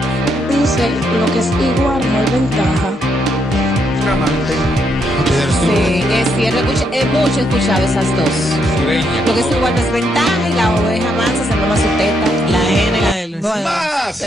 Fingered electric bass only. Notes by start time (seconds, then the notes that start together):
Already playing: C2
0.28 D#2
0.78 C2
1.02 F2
2.02 C2
2.27 C2
2.51 D#2
3.02 C2
3.52 G2
3.76 C2
4.26 D#2
4.76 C2
5.01 F2
6.01 C2
6.26 C2
6.50 D#2
7.01 C2
7.51 G2
7.77 C2
8.27 D#2
8.77 C2
9.02 F2
9.77 A#2
10.27 F2
11.26 C2
11.51 D#2
11.76 D#2
12.01 D#2
12.26 D#2
12.51 G2
12.75 A#1
13.01 A#1